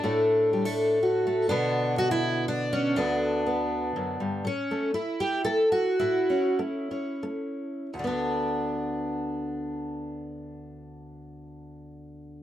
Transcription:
0.00 1.50 A2 medium
0.00 1.02 D4 medium
0.04 0.53 A3 soft
0.53 0.65 G3 soft
0.65 1.25 A3 soft
1.03 1.49 F#4 soft
1.27 1.48 A3 soft
1.49 2.94 B2 medium
1.49 2.96 D3 medium
1.49 2.95 B3 medium
1.49 1.98 D4 medium
1.98 2.11 F#4 loud
2.11 2.48 E4 loud
2.48 2.95 D4 medium
2.73 2.97 C#4 medium
2.96 3.96 D2 medium
2.96 4.46 D3 soft
2.96 3.45 B3 soft
2.96 4.45 D4 medium
3.46 4.43 B3 soft
3.96 4.20 F#2 medium
4.20 4.45 G2 medium
4.45 4.90 A2 medium
4.45 4.94 C#4 medium
4.71 4.95 A3 soft
4.94 5.41 A3 medium
4.94 5.72 E4 medium
5.20 5.44 G4 medium
5.45 5.94 A3 medium
5.45 5.72 A4 medium
5.72 6.57 F#4 medium
6.00 6.52 A2 medium
6.00 7.92 E4 medium
6.30 6.89 C#4 soft
6.59 7.15 A3 medium
6.91 7.89 C#4 soft
7.23 7.86 A3 soft
7.94 12.41 D2 medium
7.99 12.43 D3 soft
8.04 12.43 B3 soft
8.04 12.43 D4 medium

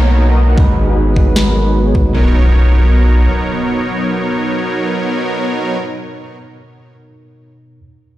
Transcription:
0.00 0.56 B1 medium
0.00 0.59 B2 medium
0.00 0.60 A#3 medium
0.00 0.57 D#4 medium
0.00 0.59 C#5 medium
0.00 downlifter medium
0.09 0.26 F#3 medium
0.09 0.26 B3 medium
0.09 0.26 D#4 medium
0.09 0.26 A#4 medium
0.09 0.26 C#5 loud
0.28 0.41 F#3 medium
0.28 0.41 B3 medium
0.28 0.41 D#4 medium
0.28 0.41 A#4 medium
0.28 0.41 D#5 loud
0.48 0.55 F#3 medium
0.48 0.55 B3 medium
0.48 0.55 D#4 medium
0.48 0.55 A#4 medium
0.48 0.55 F#5 medium
0.56 2.13 G#1 medium
0.56 0.85 F#3 medium
0.56 1.13 G#3 medium
0.56 0.85 B3 medium
0.56 1.14 D#4 medium
0.56 0.85 D#4 medium
0.56 1.14 F#4 medium
0.56 0.85 G#4 medium
0.56 0.85 B4 medium
0.56 kick loud
0.60 1.15 B4 medium
0.87 1.14 F#3 medium
0.87 1.14 B3 medium
0.87 1.14 D#4 medium
0.87 1.14 G#4 medium
0.87 1.14 B4 medium
1.14 1.44 F#3 medium
1.14 2.11 G#3 medium
1.14 1.44 B3 medium
1.14 2.12 D#4 medium
1.14 1.44 D#4 medium
1.14 2.12 F#4 medium
1.14 1.44 G#4 medium
1.14 1.44 B4 loud
1.14 kick medium
1.18 2.13 B4 medium
1.36 snare loud
1.46 1.63 F#3 medium
1.46 1.63 B3 medium
1.46 1.63 D#4 medium
1.46 1.63 G#4 medium
1.46 1.63 A#4 medium
1.65 1.83 F#3 medium
1.65 1.83 B3 medium
1.65 1.83 D#4 medium
1.65 1.83 G#4 medium
1.65 1.83 B4 medium
1.85 1.98 F#3 medium
1.85 1.98 B3 medium
1.85 1.98 D#4 medium
1.85 1.98 G#4 medium
1.85 1.98 C#5 loud
1.95 kick medium
2.05 2.12 F#3 medium
2.05 2.12 B3 medium
2.05 2.12 D#4 medium
2.05 2.12 G#4 medium
2.05 2.12 D#5 medium
2.11 3.28 B1 medium
2.11 5.74 B2 medium
2.11 5.77 F#3 medium
2.11 5.77 B3 medium
2.11 5.77 D#4 medium
2.11 5.76 A#4 medium
2.11 5.77 A#4 medium
2.11 5.77 C#5 medium
2.11 impact medium
2.15 5.78 D#4 medium
2.15 5.80 C#5 medium

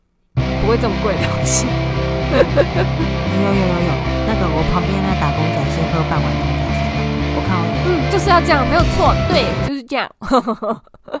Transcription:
0.37 0.58 C2 medium
0.37 1.42 C3 medium
0.37 0.89 E3 medium
0.37 0.66 G3 medium
0.37 0.64 C4 medium
0.41 0.63 E4 medium
0.63 0.85 C2 medium
0.63 0.91 G3 soft
0.63 0.92 C4 medium
0.63 0.93 E4 medium
0.89 1.11 C2 medium
0.89 1.43 E3 medium
0.89 1.19 G3 medium
0.89 1.17 C4 medium
0.89 1.16 E4 medium
1.16 1.38 G2 medium
1.16 1.43 G3 medium
1.16 1.44 C4 medium
1.16 1.45 E4 medium
1.42 1.64 C2 medium
1.42 1.96 C3 medium
1.42 1.93 E3 medium
1.42 1.69 G3 medium
1.42 1.69 C4 medium
1.42 1.66 E4 medium
1.68 1.91 C2 medium
1.68 1.94 G3 medium
1.68 1.97 C4 medium
1.68 1.96 E4 medium
1.95 2.16 C2 medium
1.95 2.47 E3 medium
1.95 2.22 G3 medium
1.95 2.22 C4 medium
1.95 2.19 E4 medium
2.21 2.43 C2 medium
2.21 2.48 G3 medium
2.21 2.49 C4 medium
2.21 2.49 E4 medium
2.47 2.69 C2 medium
2.47 3.00 C3 medium
2.47 2.98 E3 medium
2.47 2.75 G3 medium
2.47 2.74 C4 medium
2.47 2.72 E4 loud
2.73 2.96 C2 medium
2.73 2.99 G3 medium
2.73 3.01 C4 medium
2.73 3.01 E4 medium
2.99 3.21 C2 medium
2.99 3.52 E3 medium
2.99 3.29 G3 medium
2.99 3.28 C4 medium
2.99 3.25 E4 medium
3.26 3.47 G2 medium
3.26 3.54 C4 medium
3.26 3.54 E4 medium
3.30 3.53 G3 medium
3.52 3.74 C2 medium
3.52 4.05 C3 medium
3.52 4.03 E3 medium
3.52 3.80 G3 medium
3.52 3.80 C4 medium
3.52 3.77 E4 medium
3.79 4.00 C2 medium
3.79 4.04 G3 medium
3.79 4.06 C4 medium
3.79 4.06 E4 medium
4.04 4.26 C2 medium
4.04 4.55 E3 medium
4.04 4.33 G3 medium
4.04 4.33 C4 medium
4.04 4.30 E4 medium
4.31 4.53 C2 medium
4.31 4.57 G3 medium
4.31 4.58 C4 medium
4.31 4.56 E4 medium
4.56 4.78 D2 medium
4.56 5.08 D3 medium
4.56 4.85 A3 medium
4.56 4.84 D4 medium
4.56 4.82 F4 medium
4.82 5.04 D2 medium
4.82 5.09 A3 medium
4.82 5.10 D4 medium
4.82 5.11 F4 medium
5.08 5.31 D2 medium
5.08 5.62 D3 medium
5.08 5.38 A3 medium
5.08 5.37 D4 medium
5.08 5.35 F4 medium
5.36 5.57 A2 medium
5.36 5.62 A3 medium
5.36 5.63 D4 medium
5.36 5.64 F4 medium
5.62 5.84 D2 medium
5.62 6.14 D3 medium
5.62 5.89 A3 medium
5.62 5.88 D4 medium
5.62 5.86 F4 medium
5.87 6.10 D2 medium
5.87 6.15 A3 medium
5.87 6.16 D4 medium
5.87 6.17 F4 medium
6.15 6.37 D2 medium
6.15 6.66 D3 medium
6.15 6.43 A3 medium
6.15 6.42 D4 medium
6.15 6.40 F4 medium
6.41 6.63 D2 medium
6.41 6.68 A3 medium
6.41 6.69 D4 medium
6.41 6.70 F4 medium
6.67 6.89 D2 medium
6.67 7.19 D3 medium
6.67 6.96 A3 medium
6.67 6.95 D4 medium
6.67 6.93 F4 loud
6.94 7.15 D2 medium
6.94 7.21 A3 medium
6.94 7.22 D4 medium
6.94 7.23 F4 medium
7.19 7.41 D2 medium
7.19 7.72 D3 medium
7.19 7.49 A3 medium
7.19 7.48 D4 medium
7.24 7.46 F4 medium
7.46 7.67 A2 medium
7.46 7.73 A3 medium
7.46 7.74 D4 medium
7.46 7.75 F4 medium
7.73 7.94 D2 medium
7.73 8.25 D3 medium
7.73 8.03 A3 medium
7.73 8.02 D4 medium
7.73 8.00 F4 loud
8.00 8.21 D2 medium
8.00 8.27 D4 medium
8.00 8.28 F4 medium
8.00 8.29 C5 medium
8.04 8.26 A3 medium
8.25 8.46 D2 medium
8.25 8.77 D3 medium
8.25 8.55 A3 medium
8.25 8.53 D4 medium
8.25 8.51 F4 medium
8.25 8.81 D5 loud
8.51 8.73 D2 medium
8.51 8.78 D4 medium
8.51 8.77 F4 medium
8.56 8.79 A3 medium
8.79 8.98 C2 medium
8.79 9.69 C3 medium
8.79 9.32 E3 medium
8.79 9.07 G3 medium
8.79 9.06 C4 medium
8.79 9.04 E4 medium
8.79 9.69 E5 loud
8.79 kick loud
8.79 crash medium
9.04 9.24 C2 medium
9.04 9.33 G3 medium
9.04 9.34 C4 medium
9.04 9.35 E4 medium
9.04 kick medium
9.30 9.50 C2 medium
9.30 9.69 E3 medium
9.30 9.69 G3 medium
9.30 9.69 C4 medium
9.30 snare loud
9.30 open hi-hat soft
9.35 9.69 E4 medium
9.57 9.69 C2 medium

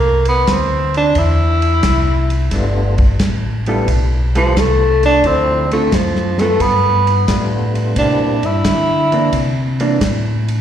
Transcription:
0.00 0.46 C2 medium
0.00 0.27 A#3 medium
0.25 0.52 B3 medium
0.25 ride soft
0.47 1.14 D2 medium
0.47 0.96 C4 medium
0.47 kick soft
0.47 snare medium
0.47 hi-hat pedal medium
0.47 ride medium
0.94 1.20 D4 medium
0.94 ride soft
1.15 1.82 E2 medium
1.15 2.32 E4 medium
1.15 kick soft
1.15 ride medium
1.62 ride soft
1.83 2.50 C2 medium
1.83 kick soft
1.83 snare medium
1.83 hi-hat pedal medium
1.83 ride medium
2.30 ride soft
2.51 3.18 G1 medium
2.51 2.95 G3 medium
2.51 2.95 A3 medium
2.51 2.95 B3 medium
2.51 2.95 D4 medium
2.51 2.95 F4 medium
2.51 kick soft
2.51 snare soft
2.51 ride medium
2.98 kick medium
2.98 ride soft
3.19 3.86 A1 medium
3.19 kick soft
3.19 snare medium
3.19 hi-hat pedal medium
3.19 ride medium
3.66 3.86 G3 medium
3.66 3.86 A3 medium
3.66 3.87 B3 medium
3.66 3.87 D4 medium
3.66 3.87 E4 medium
3.66 3.87 F4 medium
3.66 3.87 A4 medium
3.66 ride soft
3.88 4.54 B1 medium
3.88 kick soft
3.88 ride medium
4.35 4.61 F3 medium
4.35 4.54 G3 medium
4.35 4.55 B3 medium
4.35 4.55 F4 medium
4.35 4.55 A4 medium
4.35 ride soft
4.56 5.23 C2 medium
4.56 5.05 A3 medium
4.56 kick soft
4.56 snare medium
4.56 hi-hat pedal medium
4.56 ride medium
5.03 5.28 D4 loud
5.03 ride soft
5.24 5.91 D2 medium
5.24 5.67 F3 medium
5.24 5.67 A3 medium
5.24 5.67 C4 medium
5.24 5.72 C4 medium
5.24 5.67 D4 medium
5.24 5.67 E4 medium
5.24 kick soft
5.24 ride medium
5.71 5.91 D3 medium
5.71 5.97 A3 medium
5.71 5.91 A3 medium
5.71 5.92 C4 medium
5.71 5.91 F4 medium
5.71 ride soft
5.92 6.59 F#2 medium
5.92 6.41 F3 medium
5.92 kick soft
5.92 snare medium
5.92 hi-hat pedal medium
5.92 ride medium
6.16 snare soft
6.38 6.63 A3 medium
6.38 6.59 B3 medium
6.38 6.60 F4 medium
6.38 snare soft
6.38 ride soft
6.42 6.60 A4 medium
6.60 7.27 G2 medium
6.60 7.29 B3 medium
6.60 kick soft
6.60 ride medium
7.07 ride soft
7.28 7.94 A2 medium
7.28 7.97 G3 medium
7.28 7.97 A3 soft
7.28 7.97 B3 soft
7.28 7.97 D4 soft
7.28 7.98 F4 medium
7.28 kick soft
7.28 snare medium
7.28 hi-hat pedal medium
7.28 ride medium
7.75 ride soft
7.96 8.19 C3 medium
7.96 8.40 G3 medium
7.96 8.40 A#3 medium
7.96 8.40 C4 medium
7.96 8.47 D4 medium
7.96 8.40 D4 medium
7.96 8.40 E4 medium
7.96 kick soft
7.96 ride medium
8.20 8.43 A#2 medium
8.42 8.63 G2 medium
8.42 9.34 E4 loud
8.42 ride soft
8.64 9.31 D3 medium
8.64 kick soft
8.64 snare medium
8.64 hi-hat pedal medium
8.64 ride medium
9.12 9.31 E3 medium
9.12 9.32 A#3 medium
9.12 9.32 D4 medium
9.12 ride soft
9.33 9.99 C3 medium
9.33 kick soft
9.33 ride medium
9.80 9.99 E3 medium
9.80 9.99 A#3 medium
9.80 10.00 D4 medium
9.80 ride soft
10.01 10.61 A2 medium
10.01 kick soft
10.01 snare medium
10.01 hi-hat pedal medium
10.01 ride medium
10.48 ride soft

